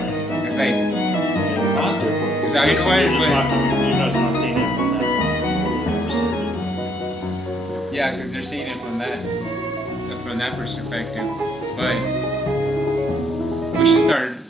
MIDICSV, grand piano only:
0, 0, Header, 1, 2, 480
1, 0, Start_track
1, 0, Key_signature, 5, "major"
1, 0, Tempo, 427350
1, 92, Time_signature, 6, 3, 24, 8
1, 5852, Tempo, 450113
1, 9692, Tempo, 428571
1, 15638, End_track
2, 0, Start_track
2, 0, Title_t, "Grand piano"
2, 0, Program_c, 0, 0
2, 0, Control_c, 0, 64, 127
2, 0, Note_on_c, 0, 35, 81
2, 0, Note_on_c, 0, 59, 61
2, 0, Note_on_c, 0, 63, 59
2, 0, Note_on_c, 0, 75, 65
2, 83, Note_on_c, 0, 44, 68
2, 111, Control_c, 0, 64, 0
2, 113, Note_off_c, 0, 35, 0
2, 117, Note_off_c, 0, 59, 0
2, 118, Note_off_c, 0, 63, 0
2, 121, Note_off_c, 0, 75, 0
2, 301, Control_c, 0, 64, 127
2, 320, Note_off_c, 0, 44, 0
2, 331, Note_on_c, 0, 59, 66
2, 332, Note_on_c, 0, 63, 71
2, 337, Note_on_c, 0, 75, 72
2, 543, Note_off_c, 0, 59, 0
2, 549, Note_off_c, 0, 63, 0
2, 552, Note_off_c, 0, 75, 0
2, 560, Note_on_c, 0, 59, 64
2, 571, Note_on_c, 0, 63, 61
2, 573, Note_on_c, 0, 75, 66
2, 779, Note_off_c, 0, 59, 0
2, 789, Note_off_c, 0, 63, 0
2, 790, Note_off_c, 0, 75, 0
2, 796, Note_on_c, 0, 59, 63
2, 806, Note_on_c, 0, 63, 60
2, 810, Note_on_c, 0, 75, 74
2, 1018, Note_off_c, 0, 59, 0
2, 1024, Note_off_c, 0, 63, 0
2, 1027, Note_off_c, 0, 75, 0
2, 1038, Note_on_c, 0, 59, 62
2, 1041, Note_on_c, 0, 63, 55
2, 1045, Note_on_c, 0, 75, 66
2, 1258, Note_off_c, 0, 59, 0
2, 1261, Note_off_c, 0, 63, 0
2, 1263, Note_off_c, 0, 75, 0
2, 1274, Note_on_c, 0, 59, 70
2, 1282, Note_on_c, 0, 63, 70
2, 1286, Note_on_c, 0, 75, 73
2, 1498, Note_off_c, 0, 59, 0
2, 1503, Note_off_c, 0, 63, 0
2, 1505, Note_off_c, 0, 75, 0
2, 1522, Note_on_c, 0, 43, 83
2, 1555, Control_c, 0, 64, 0
2, 1725, Control_c, 0, 64, 127
2, 1759, Note_off_c, 0, 43, 0
2, 1759, Note_on_c, 0, 58, 73
2, 1761, Note_on_c, 0, 63, 72
2, 1769, Note_on_c, 0, 70, 80
2, 1980, Note_off_c, 0, 58, 0
2, 1981, Note_off_c, 0, 63, 0
2, 1985, Note_off_c, 0, 70, 0
2, 1998, Note_on_c, 0, 58, 67
2, 2008, Note_on_c, 0, 63, 65
2, 2011, Note_on_c, 0, 70, 74
2, 2220, Note_off_c, 0, 58, 0
2, 2225, Note_off_c, 0, 63, 0
2, 2227, Note_off_c, 0, 70, 0
2, 2238, Note_on_c, 0, 44, 88
2, 2274, Control_c, 0, 64, 0
2, 2433, Control_c, 0, 64, 127
2, 2478, Note_off_c, 0, 44, 0
2, 2484, Note_on_c, 0, 59, 59
2, 2486, Note_on_c, 0, 63, 59
2, 2490, Note_on_c, 0, 68, 68
2, 2703, Note_off_c, 0, 59, 0
2, 2704, Note_off_c, 0, 63, 0
2, 2707, Note_off_c, 0, 68, 0
2, 2720, Note_on_c, 0, 59, 73
2, 2722, Note_on_c, 0, 63, 65
2, 2731, Note_on_c, 0, 68, 77
2, 2941, Note_off_c, 0, 59, 0
2, 2942, Note_off_c, 0, 63, 0
2, 2946, Note_off_c, 0, 68, 0
2, 2956, Note_on_c, 0, 39, 88
2, 2994, Control_c, 0, 64, 0
2, 3148, Control_c, 0, 64, 127
2, 3195, Note_off_c, 0, 39, 0
2, 3201, Note_on_c, 0, 60, 75
2, 3204, Note_on_c, 0, 66, 74
2, 3210, Note_on_c, 0, 68, 77
2, 3421, Note_off_c, 0, 60, 0
2, 3422, Note_off_c, 0, 66, 0
2, 3425, Note_off_c, 0, 68, 0
2, 3449, Note_on_c, 0, 60, 64
2, 3456, Note_on_c, 0, 66, 68
2, 3457, Note_on_c, 0, 68, 79
2, 3665, Note_off_c, 0, 60, 0
2, 3668, Note_off_c, 0, 66, 0
2, 3669, Note_off_c, 0, 68, 0
2, 3689, Note_on_c, 0, 37, 91
2, 3708, Control_c, 0, 64, 0
2, 3880, Control_c, 0, 64, 127
2, 3921, Note_off_c, 0, 37, 0
2, 3939, Note_on_c, 0, 61, 66
2, 3947, Note_on_c, 0, 64, 68
2, 3953, Note_on_c, 0, 68, 69
2, 4150, Note_off_c, 0, 61, 0
2, 4154, Note_off_c, 0, 64, 0
2, 4157, Note_off_c, 0, 68, 0
2, 4171, Note_on_c, 0, 61, 71
2, 4179, Note_on_c, 0, 64, 74
2, 4179, Note_on_c, 0, 68, 79
2, 4385, Note_off_c, 0, 61, 0
2, 4389, Note_off_c, 0, 64, 0
2, 4390, Note_off_c, 0, 68, 0
2, 4413, Note_on_c, 0, 37, 83
2, 4430, Control_c, 0, 64, 0
2, 4621, Control_c, 0, 64, 127
2, 4642, Note_off_c, 0, 37, 0
2, 4659, Note_on_c, 0, 64, 78
2, 4659, Note_on_c, 0, 66, 72
2, 4667, Note_on_c, 0, 70, 80
2, 4862, Note_off_c, 0, 64, 0
2, 4865, Note_off_c, 0, 66, 0
2, 4871, Note_off_c, 0, 70, 0
2, 4879, Note_on_c, 0, 64, 70
2, 4882, Note_on_c, 0, 66, 67
2, 4888, Note_on_c, 0, 70, 68
2, 5099, Note_off_c, 0, 64, 0
2, 5100, Note_off_c, 0, 66, 0
2, 5104, Note_off_c, 0, 70, 0
2, 5127, Note_on_c, 0, 35, 87
2, 5146, Control_c, 0, 64, 0
2, 5358, Control_c, 0, 64, 127
2, 5361, Note_off_c, 0, 35, 0
2, 5370, Note_on_c, 0, 63, 61
2, 5371, Note_on_c, 0, 66, 54
2, 5372, Note_on_c, 0, 71, 62
2, 5585, Note_off_c, 0, 63, 0
2, 5587, Note_off_c, 0, 66, 0
2, 5589, Note_off_c, 0, 71, 0
2, 5602, Note_on_c, 0, 63, 68
2, 5604, Note_on_c, 0, 66, 62
2, 5613, Note_on_c, 0, 71, 71
2, 5826, Note_off_c, 0, 63, 0
2, 5826, Note_off_c, 0, 66, 0
2, 5831, Note_off_c, 0, 71, 0
2, 5841, Note_on_c, 0, 39, 81
2, 5873, Control_c, 0, 64, 0
2, 6035, Control_c, 0, 64, 127
2, 6064, Note_on_c, 0, 63, 65
2, 6066, Note_on_c, 0, 66, 64
2, 6074, Note_off_c, 0, 39, 0
2, 6074, Note_on_c, 0, 71, 70
2, 6286, Note_off_c, 0, 63, 0
2, 6287, Note_off_c, 0, 66, 0
2, 6291, Note_off_c, 0, 71, 0
2, 6304, Note_on_c, 0, 63, 53
2, 6310, Note_on_c, 0, 66, 54
2, 6315, Note_on_c, 0, 71, 61
2, 6526, Note_off_c, 0, 63, 0
2, 6529, Note_off_c, 0, 66, 0
2, 6532, Note_off_c, 0, 71, 0
2, 6545, Note_on_c, 0, 40, 85
2, 6582, Control_c, 0, 64, 0
2, 6786, Note_off_c, 0, 40, 0
2, 6789, Note_on_c, 0, 61, 54
2, 6798, Note_on_c, 0, 68, 56
2, 6800, Control_c, 0, 64, 127
2, 6803, Note_on_c, 0, 73, 58
2, 7014, Note_off_c, 0, 61, 0
2, 7018, Note_off_c, 0, 68, 0
2, 7021, Note_off_c, 0, 73, 0
2, 7033, Note_on_c, 0, 61, 58
2, 7041, Note_on_c, 0, 68, 55
2, 7043, Note_on_c, 0, 73, 56
2, 7258, Note_off_c, 0, 61, 0
2, 7263, Note_off_c, 0, 68, 0
2, 7264, Note_off_c, 0, 73, 0
2, 7277, Note_on_c, 0, 42, 60
2, 7308, Control_c, 0, 64, 0
2, 7509, Control_c, 0, 64, 127
2, 7517, Note_on_c, 0, 71, 53
2, 7518, Note_on_c, 0, 66, 54
2, 7520, Note_off_c, 0, 42, 0
2, 7524, Note_on_c, 0, 75, 56
2, 7744, Note_off_c, 0, 66, 0
2, 7745, Note_off_c, 0, 71, 0
2, 7748, Note_off_c, 0, 75, 0
2, 7760, Note_on_c, 0, 66, 52
2, 7766, Note_on_c, 0, 71, 55
2, 7773, Note_on_c, 0, 75, 58
2, 7989, Note_off_c, 0, 66, 0
2, 7992, Note_off_c, 0, 71, 0
2, 7996, Note_off_c, 0, 75, 0
2, 7997, Note_on_c, 0, 42, 75
2, 8048, Control_c, 0, 64, 0
2, 8232, Control_c, 0, 64, 127
2, 8245, Note_on_c, 0, 66, 51
2, 8247, Note_off_c, 0, 42, 0
2, 8249, Note_on_c, 0, 70, 45
2, 8251, Note_on_c, 0, 73, 56
2, 8476, Note_off_c, 0, 66, 0
2, 8479, Note_off_c, 0, 70, 0
2, 8480, Note_off_c, 0, 73, 0
2, 8492, Note_on_c, 0, 66, 54
2, 8499, Note_on_c, 0, 70, 56
2, 8500, Note_on_c, 0, 73, 58
2, 8719, Note_off_c, 0, 66, 0
2, 8723, Note_off_c, 0, 70, 0
2, 8724, Note_off_c, 0, 73, 0
2, 8737, Note_on_c, 0, 35, 39
2, 8776, Control_c, 0, 64, 0
2, 8847, Note_on_c, 0, 42, 29
2, 8949, Control_c, 0, 64, 127
2, 8972, Note_on_c, 0, 66, 38
2, 9049, Note_off_c, 0, 42, 0
2, 9085, Note_on_c, 0, 42, 31
2, 9170, Note_off_c, 0, 66, 0
2, 9209, Note_on_c, 0, 71, 36
2, 9286, Note_off_c, 0, 42, 0
2, 9315, Note_on_c, 0, 78, 38
2, 9406, Note_off_c, 0, 71, 0
2, 9437, Note_on_c, 0, 71, 41
2, 9517, Note_off_c, 0, 78, 0
2, 9561, Note_on_c, 0, 83, 43
2, 9636, Note_off_c, 0, 71, 0
2, 9679, Note_on_c, 0, 78, 35
2, 9758, Note_off_c, 0, 83, 0
2, 9800, Note_on_c, 0, 71, 39
2, 9881, Note_off_c, 0, 78, 0
2, 9929, Note_on_c, 0, 66, 39
2, 10001, Note_off_c, 0, 71, 0
2, 10052, Note_on_c, 0, 42, 32
2, 10124, Note_off_c, 0, 35, 0
2, 10126, Note_off_c, 0, 66, 0
2, 10159, Note_on_c, 0, 34, 45
2, 10175, Note_off_c, 0, 42, 0
2, 10200, Control_c, 0, 64, 0
2, 10284, Note_on_c, 0, 46, 31
2, 10405, Note_on_c, 0, 64, 41
2, 10406, Control_c, 0, 64, 127
2, 10482, Note_off_c, 0, 46, 0
2, 10527, Note_on_c, 0, 66, 38
2, 10603, Note_off_c, 0, 64, 0
2, 10646, Note_on_c, 0, 73, 41
2, 10725, Note_off_c, 0, 66, 0
2, 10763, Note_on_c, 0, 76, 37
2, 10845, Note_off_c, 0, 73, 0
2, 10869, Note_off_c, 0, 34, 0
2, 10886, Note_on_c, 0, 35, 54
2, 10892, Note_off_c, 0, 76, 0
2, 10919, Control_c, 0, 64, 0
2, 11006, Note_on_c, 0, 42, 42
2, 11112, Control_c, 0, 64, 127
2, 11131, Note_on_c, 0, 63, 36
2, 11208, Note_off_c, 0, 42, 0
2, 11262, Note_on_c, 0, 66, 39
2, 11331, Note_off_c, 0, 63, 0
2, 11372, Note_on_c, 0, 71, 44
2, 11457, Note_off_c, 0, 66, 0
2, 11493, Note_on_c, 0, 75, 43
2, 11573, Note_off_c, 0, 71, 0
2, 11600, Note_off_c, 0, 35, 0
2, 11610, Note_on_c, 0, 37, 54
2, 11622, Note_off_c, 0, 75, 0
2, 11649, Control_c, 0, 64, 0
2, 11738, Note_on_c, 0, 44, 42
2, 11839, Control_c, 0, 64, 127
2, 11858, Note_on_c, 0, 61, 45
2, 11940, Note_off_c, 0, 44, 0
2, 11987, Note_on_c, 0, 68, 44
2, 12060, Note_off_c, 0, 61, 0
2, 12101, Note_on_c, 0, 71, 43
2, 12184, Note_off_c, 0, 68, 0
2, 12218, Note_on_c, 0, 73, 52
2, 12300, Note_off_c, 0, 71, 0
2, 12354, Note_on_c, 0, 80, 46
2, 12417, Note_off_c, 0, 73, 0
2, 12467, Note_on_c, 0, 83, 53
2, 12545, Note_off_c, 0, 80, 0
2, 12594, Note_on_c, 0, 80, 50
2, 12661, Note_off_c, 0, 83, 0
2, 12699, Note_on_c, 0, 73, 44
2, 12785, Note_off_c, 0, 80, 0
2, 12827, Note_on_c, 0, 68, 50
2, 12898, Note_off_c, 0, 73, 0
2, 12947, Note_on_c, 0, 44, 43
2, 13020, Note_off_c, 0, 37, 0
2, 13022, Note_off_c, 0, 68, 0
2, 13049, Note_on_c, 0, 36, 64
2, 13070, Note_off_c, 0, 44, 0
2, 13092, Control_c, 0, 64, 0
2, 13171, Note_on_c, 0, 48, 44
2, 13266, Control_c, 0, 64, 127
2, 13290, Note_on_c, 0, 63, 54
2, 13371, Note_off_c, 0, 48, 0
2, 13411, Note_on_c, 0, 66, 49
2, 13489, Note_off_c, 0, 63, 0
2, 13525, Note_on_c, 0, 68, 59
2, 13609, Note_off_c, 0, 66, 0
2, 13647, Note_on_c, 0, 75, 61
2, 13726, Note_off_c, 0, 68, 0
2, 13751, Note_off_c, 0, 36, 0
2, 13775, Note_off_c, 0, 75, 0
2, 13776, Note_on_c, 0, 37, 70
2, 13804, Control_c, 0, 64, 0
2, 13885, Note_on_c, 0, 44, 55
2, 13998, Note_on_c, 0, 61, 47
2, 14007, Control_c, 0, 64, 127
2, 14088, Note_off_c, 0, 44, 0
2, 14120, Note_on_c, 0, 64, 51
2, 14204, Note_off_c, 0, 61, 0
2, 14236, Note_on_c, 0, 68, 65
2, 14325, Note_off_c, 0, 64, 0
2, 14358, Note_on_c, 0, 73, 62
2, 14443, Note_off_c, 0, 68, 0
2, 14478, Note_on_c, 0, 40, 69
2, 14480, Note_off_c, 0, 37, 0
2, 14492, Note_off_c, 0, 73, 0
2, 14529, Control_c, 0, 64, 0
2, 14593, Note_on_c, 0, 47, 49
2, 14712, Note_on_c, 0, 63, 59
2, 14737, Control_c, 0, 64, 127
2, 14800, Note_off_c, 0, 47, 0
2, 14835, Note_on_c, 0, 64, 61
2, 14918, Note_off_c, 0, 63, 0
2, 14960, Note_on_c, 0, 68, 56
2, 15039, Note_off_c, 0, 64, 0
2, 15075, Note_on_c, 0, 75, 65
2, 15161, Note_off_c, 0, 68, 0
2, 15183, Note_off_c, 0, 40, 0
2, 15193, Note_on_c, 0, 34, 77
2, 15206, Note_off_c, 0, 75, 0
2, 15242, Control_c, 0, 64, 0
2, 15320, Note_on_c, 0, 46, 63
2, 15441, Note_on_c, 0, 61, 59
2, 15448, Control_c, 0, 64, 127
2, 15518, Note_off_c, 0, 46, 0
2, 15558, Note_on_c, 0, 64, 58
2, 15638, Note_off_c, 0, 34, 0
2, 15638, Note_off_c, 0, 61, 0
2, 15638, Note_off_c, 0, 64, 0
2, 15638, End_track
0, 0, End_of_file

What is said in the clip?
different, like- it's like It's not different. 'Cause You're I- you just, know what, You're just but- not coming. You're just not seeing it from that point of view or that perspective. Yeah. yeah, because they're seeing it from that from that perspective. But we should start